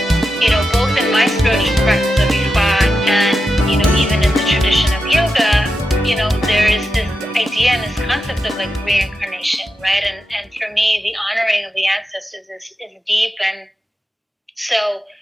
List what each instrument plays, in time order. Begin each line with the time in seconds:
Already playing: grand piano G3 B3 D4 E4 B4, string section G4 E5 B5 D6
0.00 lead electric guitar B4
0.10 fretless electric bass E3, clean electric guitar D4 G4 B4, kick, snare, closed hi-hat
0.23 snare
0.36 clean electric guitar D4 G4 B4, closed hi-hat
0.48 fretless electric bass E2, clean electric guitar D4 G4 B4, lead electric guitar A4, kick, closed hi-hat
0.62 muted clean electric guitar stroke, closed hi-hat
0.74 fretless electric bass G2, muted clean electric guitar stroke, kick, closed hi-hat
0.88 clean electric guitar D4 G4 C#5, closed hi-hat
0.99 grand piano G3 B3 D4 E4 B4, clean electric guitar D4 G4 B4, closed hi-hat
1.14 muted clean electric guitar stroke, closed hi-hat
1.27 snare
1.39 fretless electric bass F#2, muted clean electric guitar stroke, kick, closed hi-hat
1.50 fretless electric bass G1, grand piano G3 B3 D4 E4 C#5, clean electric guitar D4 G4 B4, lead electric guitar D5, open hi-hat
1.66 fretless electric bass A1, lead electric guitar C5, muted clean electric guitar stroke, closed hi-hat
1.76 fretless electric bass C2, grand piano G3 C4 E4 C5, clean electric guitar E4 G4 B4, string section C6, kick, closed hi-hat
1.91 muted clean electric guitar stroke, snare, closed hi-hat
2.03 muted clean electric guitar stroke, closed hi-hat
2.17 fretless electric bass C3, clean electric guitar E4 G4 B4, kick, snare, closed hi-hat
2.30 fretless electric bass C2, lead electric guitar B4, snare
2.44 clean electric guitar E4 G4 B4, closed hi-hat
2.55 fretless electric bass E2, clean electric guitar E4 G4 B4, lead electric guitar C5, kick, open hi-hat
2.69 lead electric guitar B4, muted clean electric guitar stroke, closed hi-hat
2.79 fretless electric bass A1, grand piano G3 B3 D4 E4 A4, string section D5 A5, muted clean electric guitar stroke, kick, closed hi-hat
2.95 clean electric guitar D4 G4 C#5
3.05 grand piano G3 B3 D4 E4 A4, clean electric guitar D4 G4 B4, closed hi-hat
3.20 muted clean electric guitar stroke, snare, closed hi-hat
3.33 snare
3.46 fretless electric bass G1, muted clean electric guitar stroke, closed hi-hat
3.57 fretless electric bass B1, grand piano G3 B3 D4 E4 A4, clean electric guitar D4 G4 B4, kick, open hi-hat
3.73 fretless electric bass C#2, muted clean electric guitar stroke, closed hi-hat
3.83 fretless electric bass D2, grand piano F3 A3 C#4 D4 A4, clean electric guitar C#4 F#4 A4, string section A4 C#5 F#5 C#6, kick, crash
3.89 grand piano F#3
3.97 muted clean electric guitar stroke, snare, closed hi-hat
4.09 fretless electric bass D2, muted clean electric guitar stroke, closed hi-hat
4.23 clean electric guitar C#4 F#4 A4, kick, snare, closed hi-hat
4.34 grand piano F#3 A3 C#4 D4 A4, muted clean electric guitar stroke, snare
4.50 fretless electric bass C#2, clean electric guitar C#4 F#4 A4, closed hi-hat
4.61 clean electric guitar C#4 F#4 A4, kick, closed hi-hat
4.75 fretless electric bass A1, closed hi-hat
4.87 muted clean electric guitar stroke, kick, closed hi-hat
5.01 clean electric guitar C#4 F#4 B4, closed hi-hat
5.13 fretless electric bass A1, clean electric guitar C#4 F#4 A4, closed hi-hat
5.26 muted clean electric guitar stroke, snare, closed hi-hat
5.39 grand piano B4, snare
5.53 fretless electric bass B1, muted clean electric guitar stroke, kick, closed hi-hat
5.65 fretless electric bass E1, clean electric guitar C#4 F#4 A4, grand piano A4 C#5, open hi-hat
5.78 fretless electric bass F#1, grand piano B4 D5, muted clean electric guitar stroke, closed hi-hat
5.90 fretless electric bass G1, grand piano G3 B3 D4 F#4 B4, clean electric guitar D4 F#4 B4, string section B4 D5 D6, kick, closed hi-hat
6.04 muted clean electric guitar stroke, snare, closed hi-hat
6.16 fretless electric bass G1, muted clean electric guitar stroke, closed hi-hat
6.30 clean electric guitar D4 F#4 B4, kick, closed hi-hat
6.41 fretless electric bass F#1, grand piano G3 B3 D4 F#4 D5, muted clean electric guitar stroke, snare
6.57 clean electric guitar D4 F#4 B4, closed hi-hat
6.68 clean electric guitar D4 F#4 B4, kick, closed hi-hat
6.82 muted clean electric guitar stroke, closed hi-hat
6.94 fretless electric bass E1, muted clean electric guitar stroke, kick, closed hi-hat
7.08 clean electric guitar D4 F#4 C#5, closed hi-hat
7.20 clean electric guitar D4 F#4 B4, closed hi-hat
7.34 muted clean electric guitar stroke, snare, closed hi-hat
7.46 snare
7.60 fretless electric bass E1, muted clean electric guitar stroke, closed hi-hat
7.71 fretless electric bass E1, clean electric guitar D4 F#4 B4, open hi-hat
7.85 fretless electric bass F#1, muted clean electric guitar stroke, closed hi-hat
7.97 fretless electric bass E1, grand piano G3 B3 D4 E4 B4, clean electric guitar D4 G4 B4, string section E5, kick, closed hi-hat
8.11 muted clean electric guitar stroke, snare, closed hi-hat
8.23 fretless electric bass E1, muted clean electric guitar stroke, closed hi-hat
8.37 clean electric guitar D4 G4 B4, kick, snare, closed hi-hat
8.49 grand piano G3 B3 D4 E4 B4, muted clean electric guitar stroke, snare
8.63 fretless electric bass G1, clean electric guitar D4 G4 B4, closed hi-hat
8.75 clean electric guitar D4 G4 B4, kick, closed hi-hat
8.89 fretless electric bass E1, muted clean electric guitar stroke, closed hi-hat
9.01 fretless electric bass E1, kick, closed hi-hat
9.15 muted clean electric guitar stroke, closed hi-hat
9.26 clean electric guitar D4 G4 B4, closed hi-hat
9.41 muted clean electric guitar stroke, snare, closed hi-hat
9.54 snare
9.66 fretless electric bass F#1, muted clean electric guitar stroke, kick, closed hi-hat
9.78 fretless electric bass F#1, clean electric guitar D4 G4 B4, open hi-hat
9.93 fretless electric bass E1, muted clean electric guitar stroke, closed hi-hat
10.04 fretless electric bass F#1, grand piano F#3 A#3 C#4 E4 G4, clean electric guitar C#4 E4 A#4, string section A#4 F#5 C#6, kick, closed hi-hat
10.11 grand piano A#4
10.18 muted clean electric guitar stroke, snare
10.30 fretless electric bass F#1, muted clean electric guitar stroke, closed hi-hat
10.43 clean electric guitar C#4 E4 A#4, kick, closed hi-hat
10.55 grand piano F#3 A#3 C#4 E4 C5, muted clean electric guitar stroke, snare
10.63 grand piano C#5
10.70 fretless electric bass C#2, clean electric guitar C#4 E4 A#4, closed hi-hat
10.82 clean electric guitar C#4 E4 A#4, grand piano A#5, kick, open hi-hat
10.96 fretless electric bass A#1, muted clean electric guitar stroke, closed hi-hat
11.08 fretless electric bass A#1, grand piano F#5, muted clean electric guitar stroke, kick, snare
11.22 clean electric guitar C#4 E4 C#5, snare
11.34 clean electric guitar C#4 E4 A#4
11.48 muted clean electric guitar stroke
11.58 fretless electric bass D#2, grand piano G3 A#3 D#4 A#4 D5 D#5, string section D#4 G5 D6
11.74 fretless electric bass C2, muted clean electric guitar stroke, mid tom
11.85 fretless electric bass C2, clean electric guitar D4 G4 A#4, floor tom
11.99 fretless electric bass D2, muted clean electric guitar stroke, floor tom